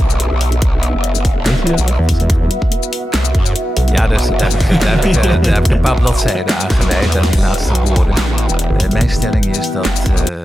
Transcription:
Already playing: E3 B3 G4 E5
0.00 B1
0.10 shaker
0.20 closed hi-hat
0.31 B1
0.41 open hi-hat
0.52 closed hi-hat
0.62 B1 B4 E5 F#5, kick, closed hi-hat
0.83 F#4, closed hi-hat
0.94 F#1
1.04 closed hi-hat
1.15 shaker
1.25 kick, open hi-hat
1.46 snare, clap, closed hi-hat
1.67 closed hi-hat
1.78 B1, shaker
1.88 closed hi-hat
1.99 E2
2.09 kick, open hi-hat
2.20 closed hi-hat
2.30 kick, closed hi-hat
2.41 E2
2.51 closed hi-hat
2.62 kick
2.72 closed hi-hat
2.83 shaker
2.93 open hi-hat
3.14 C2, snare, clap, closed hi-hat
3.25 shaker
3.35 F#2, kick, closed hi-hat
3.46 shaker
3.56 closed hi-hat
3.76 B1, open hi-hat
3.88 closed hi-hat
3.98 B1, kick, closed hi-hat
4.18 closed hi-hat
4.30 F#1
4.39 closed hi-hat
4.51 shaker
4.60 kick, open hi-hat
4.81 snare, clap, closed hi-hat
5.02 closed hi-hat
5.14 B1, shaker
5.23 closed hi-hat
5.35 E2
5.44 kick, open hi-hat
5.56 closed hi-hat
5.65 kick, closed hi-hat
5.76 E2
5.86 B1, closed hi-hat
5.98 kick
6.07 closed hi-hat
6.18 shaker
6.28 open hi-hat
6.49 snare, clap, closed hi-hat
6.60 shaker
6.70 B1, kick, snare, closed hi-hat
6.81 snare, shaker
6.91 snare, closed hi-hat
7.02 E2, snare
7.12 open hi-hat
7.23 snare, closed hi-hat
7.33 E1 E3 B3 E4 G5, kick, closed hi-hat, crash
7.54 closed hi-hat
7.65 B1
7.75 closed hi-hat
7.86 G4, shaker
7.96 kick, open hi-hat
8.17 snare, clap, closed hi-hat
8.23 A#1
8.38 closed hi-hat
8.45 B5
8.49 E1, shaker
8.59 closed hi-hat
8.70 G1
8.80 kick, open hi-hat
8.91 closed hi-hat
9.01 kick, closed hi-hat
9.12 G1
9.22 closed hi-hat
9.33 kick
9.43 closed hi-hat
9.54 shaker
9.64 open hi-hat
9.85 F#1, snare, clap, closed hi-hat
9.96 shaker
10.06 B1, kick, closed hi-hat
10.17 shaker

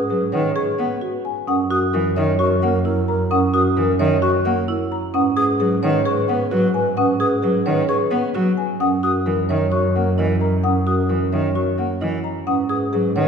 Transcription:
Already playing: G#2 G#4
0.10 F#3 G#4 B4
0.32 D#3 B4 C#5 F#5
0.56 G#4 B4 C#6
0.78 B3 B4 F#5
1.01 F#4 B4
1.25 G#5
1.47 F#2 C#4 A#4 F#5 D#6
1.71 F#4 A#4 D#6
1.93 E3 A#4
2.16 D#3 A#4 C#5 E5
2.39 F#4 A#4 C#5 C#6
2.62 A#3 A#4 F#5
2.85 E4 A#4
3.08 A#4 A#5
3.31 C#4 A#4 F#5 D#6
3.54 F#4 A#4 D#6
3.77 E3 A#4
3.99 D#3 A#4 C#5 E5
4.22 F#4 A#4 C#5 C#6
4.45 A#3 A#4 F#5
4.68 E4 A#4
4.92 A#5
5.14 G#2 C#4 B4 F#5 D#6
5.36 G#4 B4 D#6
5.60 F#3 G#4 B4
5.82 D#3 B4 C#5 F#5
6.05 G#4 B4 C#6
6.28 B3 B4 F#5
6.51 F#3 F#4 B4
6.74 B4 G#5
6.97 C#4 B4 F#5 D#6
7.20 G#4 B4 D#6
7.42 F#3 G#4 B4
7.66 D#3 B4 C#5 F#5
7.89 G#4 B4 C#6
8.11 B3 B4 F#5
8.34 F#3 F#4 B4
8.57 G#5
8.80 F#2 C#4 A#4 F#5 D#6
9.03 F#4 A#4 D#6
9.26 E3 A#4
9.49 D#3 A#4 C#5 E5
9.71 F#4 A#4 C#5 C#6
9.94 A#3 A#4 F#5
10.17 E3 E4 A#4 D#5
10.40 A#4 A#5
10.63 C#4 A#4 F#5 D#6
10.87 F#4 A#4 D#6
11.09 E3 A#4
11.32 D#3 A#4 C#5 E5
11.55 F#4 A#4 C#5 C#6
11.78 A#3 A#4 F#5
12.00 E3 E4 A#4 D#5
12.24 A#5
12.46 G#2 C#4 B4 F#5 D#6
12.69 G#4 B4 D#6
12.93 F#3 G#4 B4
13.16 D#3 B4 C#5 F#5

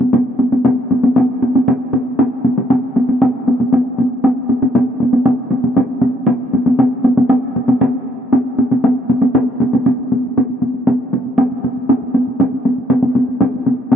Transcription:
0.01 taiko high
0.13 taiko high
0.39 taiko high
0.53 taiko high
0.65 taiko high
0.91 taiko high
1.03 taiko high
1.16 taiko high
1.43 taiko high
1.55 taiko high
1.68 taiko high
1.93 taiko high
2.19 taiko high
2.44 taiko high
2.58 taiko high
2.70 taiko high
2.96 taiko high
3.09 taiko high
3.22 taiko high
3.48 taiko high
3.60 taiko high
3.73 taiko high
3.98 taiko high
4.24 taiko high
4.49 taiko high
4.62 taiko high
4.75 taiko high
5.00 taiko high
5.13 taiko high
5.26 taiko high
5.51 taiko high
5.64 taiko high
5.77 taiko high
6.01 taiko high
6.27 taiko high
6.53 taiko high
6.66 taiko high
6.79 taiko high
7.04 taiko high
7.17 taiko high
7.30 taiko high
7.56 taiko high
7.68 taiko high
7.81 taiko high
8.33 taiko high
8.59 taiko high
8.71 taiko high
8.84 taiko high
9.10 taiko high
9.22 taiko high
9.35 taiko high
9.60 taiko high
9.73 taiko high
9.86 taiko high
9.99 taiko high
10.12 taiko high
10.25 taiko high
10.38 taiko high
10.50 taiko high
10.62 taiko high
10.74 taiko high
10.87 taiko high
11.13 taiko high
11.26 taiko high
11.38 taiko high
11.52 taiko high
11.64 taiko high
11.77 taiko high
11.89 taiko high
12.02 taiko high
12.14 taiko high
12.27 taiko high
12.40 taiko high
12.52 taiko high
12.65 taiko high
12.78 taiko high
12.90 taiko high
13.03 taiko high
13.15 taiko high
13.28 taiko high
13.41 taiko high
13.54 taiko high
13.66 taiko high
13.92 taiko high

